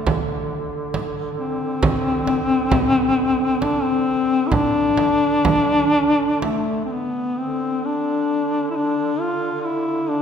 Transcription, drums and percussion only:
0.07 frame drum
0.94 frame drum
1.83 frame drum
2.27 frame drum
2.71 frame drum
3.62 frame drum
4.52 frame drum
4.97 frame drum
5.45 frame drum
6.42 frame drum

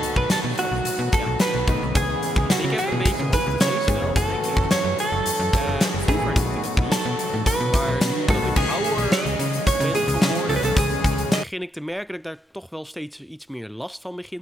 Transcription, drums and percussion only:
0.03 closed hi-hat
0.16 kick
0.30 snare, closed hi-hat
0.58 closed hi-hat
0.85 closed hi-hat
1.12 kick, closed hi-hat
1.40 snare, closed hi-hat
1.68 kick, closed hi-hat
1.95 kick, closed hi-hat
2.23 closed hi-hat
2.36 kick
2.50 snare, closed hi-hat
2.78 closed hi-hat
3.05 kick, closed hi-hat
3.33 kick, closed hi-hat
3.60 snare, closed hi-hat
3.88 kick, closed hi-hat
4.16 kick, closed hi-hat
4.44 closed hi-hat
4.57 kick
4.71 snare, closed hi-hat
4.99 closed hi-hat
5.26 closed hi-hat
5.53 kick, closed hi-hat
5.81 snare, closed hi-hat
6.08 kick, closed hi-hat
6.36 kick, closed hi-hat
6.64 closed hi-hat
6.77 kick
6.92 snare, closed hi-hat
7.19 closed hi-hat
7.46 kick, closed hi-hat
7.73 kick, closed hi-hat
8.01 snare, closed hi-hat
8.28 kick, open hi-hat
8.56 kick, crash
8.70 closed hi-hat
8.84 closed hi-hat
8.98 closed hi-hat
9.12 snare
9.26 closed hi-hat
9.40 closed hi-hat
9.53 closed hi-hat
9.67 kick, closed hi-hat
9.81 closed hi-hat
9.95 closed hi-hat
10.08 closed hi-hat
10.22 snare
10.35 closed hi-hat
10.49 open hi-hat
10.63 closed hi-hat
10.77 kick, closed hi-hat
10.91 closed hi-hat
11.04 kick, closed hi-hat
11.18 closed hi-hat
11.32 snare, tambourine

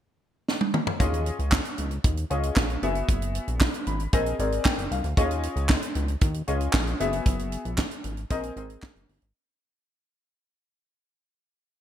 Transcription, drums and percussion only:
0.48 snare
0.61 high tom
0.74 mid tom
0.87 floor tom
1.00 kick, closed hi-hat
1.14 closed hi-hat
1.26 closed hi-hat
1.39 closed hi-hat
1.52 kick, snare, clap
1.65 closed hi-hat
1.78 closed hi-hat
1.91 closed hi-hat
2.04 kick, closed hi-hat
2.17 closed hi-hat
2.30 closed hi-hat
2.43 closed hi-hat
2.56 kick, snare, clap
2.70 closed hi-hat
2.83 closed hi-hat
2.95 closed hi-hat
3.09 kick, closed hi-hat
3.22 closed hi-hat
3.35 closed hi-hat
3.48 closed hi-hat
3.61 kick, snare, clap
3.74 closed hi-hat
3.87 closed hi-hat
4.00 closed hi-hat
4.13 kick, closed hi-hat
4.26 closed hi-hat
4.39 closed hi-hat
4.52 closed hi-hat
4.65 kick, snare, clap
4.79 closed hi-hat
4.92 closed hi-hat
5.04 closed hi-hat
5.17 kick, closed hi-hat
5.31 closed hi-hat
5.43 closed hi-hat
5.56 closed hi-hat
5.69 kick, snare, clap
5.82 closed hi-hat
5.95 closed hi-hat
6.08 closed hi-hat
6.21 kick, closed hi-hat
6.34 closed hi-hat
6.48 closed hi-hat
6.61 closed hi-hat
6.73 kick, snare, clap
6.87 closed hi-hat
7.00 closed hi-hat
7.13 closed hi-hat
7.26 kick, closed hi-hat
7.39 closed hi-hat
7.52 closed hi-hat
7.65 closed hi-hat
7.78 kick, snare, clap
7.91 closed hi-hat
8.04 closed hi-hat
8.17 closed hi-hat
8.30 kick, closed hi-hat
8.43 closed hi-hat
8.57 closed hi-hat
8.70 closed hi-hat
8.82 kick, snare, clap
8.96 closed hi-hat
9.09 open hi-hat
9.22 closed hi-hat

